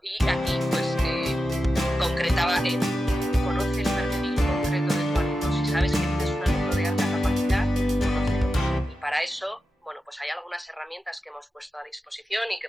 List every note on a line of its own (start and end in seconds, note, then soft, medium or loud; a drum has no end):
0.20 0.31 C2 medium
0.20 0.46 C3 medium
0.20 0.97 E3 medium
0.20 0.99 G3 medium
0.20 0.47 C4 medium
0.20 0.47 E4 medium
0.20 0.45 G4 medium
0.20 0.44 C5 medium
0.20 kick loud
0.20 closed hi-hat medium
0.45 1.11 C3 medium
0.45 0.72 E4 medium
0.45 0.72 G4 medium
0.45 0.72 C5 medium
0.45 closed hi-hat medium
0.60 snare soft
0.71 0.98 C3 medium
0.71 0.98 C4 medium
0.71 0.99 E4 medium
0.71 0.98 G4 medium
0.71 0.96 C5 medium
0.71 snare loud
0.71 closed hi-hat medium
0.97 1.76 C3 medium
0.97 1.76 E3 medium
0.97 1.76 G3 medium
0.97 1.76 C4 medium
0.97 1.24 E4 soft
0.97 1.24 G4 medium
0.97 1.24 C5 medium
0.97 kick medium
0.97 closed hi-hat medium
1.23 2.11 C2 medium
1.23 1.50 C4 medium
1.23 1.51 E4 medium
1.23 1.50 G4 medium
1.23 1.48 C5 medium
1.23 closed hi-hat medium
1.50 1.75 E4 soft
1.50 1.75 G4 medium
1.50 1.76 C5 medium
1.50 closed hi-hat medium
1.65 kick medium
1.75 2.02 C3 medium
1.75 2.28 E3 medium
1.75 2.28 G3 medium
1.75 2.03 C4 medium
1.75 2.03 E4 medium
1.75 2.02 G4 medium
1.75 2.00 C5 medium
1.75 snare loud
1.75 closed hi-hat medium
2.01 2.29 E4 medium
2.01 2.28 G4 soft
2.01 2.28 C5 medium
2.01 closed hi-hat medium
2.28 2.40 B1 medium
2.28 2.55 B3 medium
2.28 2.56 D4 medium
2.28 2.55 G4 medium
2.28 2.54 B4 medium
2.28 kick loud
2.28 closed hi-hat medium
2.56 3.20 B2 medium
2.56 2.81 D4 medium
2.56 2.81 G4 medium
2.56 2.81 B4 medium
2.56 closed hi-hat medium
2.69 closed hi-hat medium
2.80 3.07 B3 medium
2.80 3.08 D4 loud
2.80 3.07 G4 medium
2.80 3.06 B4 medium
2.80 snare loud
2.80 closed hi-hat medium
3.07 3.32 D4 soft
3.07 3.34 G4 medium
3.07 3.33 B4 medium
3.07 kick medium
3.07 closed hi-hat medium
3.11 3.85 B3 medium
3.22 closed hi-hat medium
3.33 4.19 B1 medium
3.33 3.59 B3 medium
3.33 3.60 D4 medium
3.33 3.59 G4 medium
3.33 3.58 B4 medium
3.33 kick medium
3.33 closed hi-hat medium
3.59 3.84 D4 medium
3.59 3.84 G4 medium
3.59 3.85 B4 medium
3.59 closed hi-hat medium
3.73 closed hi-hat medium
3.84 4.11 B3 medium
3.84 4.12 D4 medium
3.84 4.11 G4 loud
3.84 4.09 B4 loud
3.84 snare loud
3.84 closed hi-hat medium
4.10 4.37 D4 soft
4.10 4.38 G4 medium
4.10 4.37 B4 medium
4.10 closed hi-hat medium
4.36 4.49 D2 medium
4.36 4.63 D3 medium
4.36 4.64 F3 medium
4.36 4.64 D4 medium
4.36 4.64 F4 medium
4.36 4.62 A4 medium
4.36 kick loud
4.36 closed hi-hat medium
4.63 5.28 D3 medium
4.63 4.90 D4 medium
4.63 4.90 F4 medium
4.63 4.89 A4 medium
4.63 closed hi-hat medium
4.89 5.16 D3 medium
4.89 5.16 F3 medium
4.89 5.16 D4 medium
4.89 5.16 F4 medium
4.89 5.14 A4 medium
4.89 snare loud
4.89 closed hi-hat medium
5.15 5.92 D3 medium
5.15 5.41 D4 soft
5.15 5.42 F4 medium
5.15 5.42 A4 medium
5.15 kick medium
5.15 closed hi-hat medium
5.41 6.27 D2 medium
5.41 5.68 F3 medium
5.41 5.68 D4 medium
5.41 5.68 F4 medium
5.41 5.67 A4 medium
5.41 closed hi-hat medium
5.67 5.95 F4 medium
5.67 5.94 A4 medium
5.67 closed hi-hat medium
5.71 5.94 D4 medium
5.81 kick medium
5.93 6.20 D3 medium
5.93 6.21 F3 medium
5.93 6.21 D4 medium
5.93 6.21 F4 loud
5.93 6.19 A4 loud
5.93 snare loud
5.93 closed hi-hat medium
6.20 6.47 D4 soft
6.20 6.47 F4 medium
6.20 6.46 A4 medium
6.20 closed hi-hat medium
6.46 6.57 G1 loud
6.46 6.73 G2 medium
6.46 6.73 D3 medium
6.46 6.73 G3 medium
6.46 6.72 B3 medium
6.46 6.70 D4 medium
6.46 6.70 B4 medium
6.46 kick loud
6.46 closed hi-hat medium
6.71 7.36 G2 medium
6.71 6.97 G3 medium
6.71 6.98 B3 medium
6.71 6.98 D4 medium
6.71 6.98 B4 medium
6.71 closed hi-hat medium
6.85 closed hi-hat medium
6.98 7.24 G2 medium
6.98 7.25 D3 medium
6.98 7.25 G3 medium
6.98 7.25 B3 medium
6.98 7.25 D4 medium
6.98 7.24 B4 loud
6.98 snare loud
6.98 closed hi-hat medium
7.23 7.49 B3 medium
7.23 7.50 D4 medium
7.23 7.51 B4 medium
7.23 kick medium
7.23 closed hi-hat medium
7.28 7.48 G3 soft
7.36 closed hi-hat medium
7.49 8.36 G1 medium
7.49 7.76 G3 medium
7.49 7.77 B3 medium
7.49 7.75 D4 medium
7.49 7.75 B4 medium
7.49 kick medium
7.49 closed hi-hat medium
7.76 8.01 G3 soft
7.76 8.02 B3 medium
7.76 8.02 D4 medium
7.76 8.02 B4 medium
7.76 closed hi-hat medium
7.89 closed hi-hat medium
8.01 8.28 G2 medium
8.01 8.29 D3 medium
8.01 8.29 G3 medium
8.01 8.29 B3 loud
8.01 8.28 D4 medium
8.01 8.27 B4 medium
8.01 kick medium
8.27 8.54 G3 soft
8.27 8.55 B3 medium
8.27 8.56 D4 medium
8.27 8.55 B4 medium
8.27 mid tom medium
8.42 kick medium
8.54 8.79 C2 medium
8.54 8.76 C3 medium
8.54 8.76 E3 medium
8.54 8.76 G3 medium
8.54 8.77 C4 medium
8.54 8.77 E4 medium
8.54 8.77 G4 medium
8.54 8.77 C5 loud
8.54 kick loud
8.54 crash medium